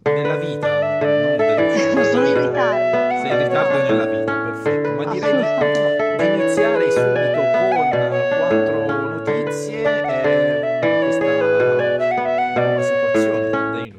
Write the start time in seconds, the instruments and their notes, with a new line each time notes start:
0.06 kora D3
0.25 kora B4
0.63 kora D4, recorder D5
0.82 recorder E5
1.01 kora D3, recorder D5 E5
1.39 kora A4, recorder E5
1.58 kora E3, recorder D5
1.77 recorder C#5
1.97 kora G#4, recorder C#5
2.15 recorder B4
2.35 kora B2
2.53 recorder D5, kora G#5
2.72 recorder E5
2.93 kora B3
3.11 recorder F#5
3.30 kora B2, recorder D5
3.50 recorder C#5
3.70 kora D4
3.89 kora A2
4.28 kora C#4
4.66 kora D3
4.85 kora B4
5.23 kora D4, recorder D5
5.43 recorder E5
5.61 kora D3, recorder D5
5.99 kora A4, recorder E5
6.19 kora E3, recorder D5
6.38 recorder C#5
6.57 kora G#4, recorder C#5
6.75 recorder B4
6.96 kora B2
7.16 recorder D5, kora G#5
7.34 recorder E5
7.54 kora B3
7.72 recorder G#5
7.76 recorder F#5
7.92 kora B2, recorder D5
8.11 recorder C#5
8.31 kora D4
8.50 kora A2
8.89 kora C#4
9.27 kora D3
9.47 kora B4
9.84 kora D4, recorder D5
10.04 recorder F#5
10.09 recorder E5
10.24 kora D3, recorder D5
10.63 recorder E5
10.82 kora E3, recorder D5
11.02 recorder C#5
11.21 kora G#4, recorder C#5
11.41 recorder B4
11.60 kora B2
11.79 recorder D5, kora G#5
11.99 recorder E5
12.11 recorder F#5
12.17 kora B3
12.25 recorder E5
12.38 recorder F#5
12.56 kora B2, recorder D5
12.78 recorder C#5
13.14 kora A2
13.53 kora C#4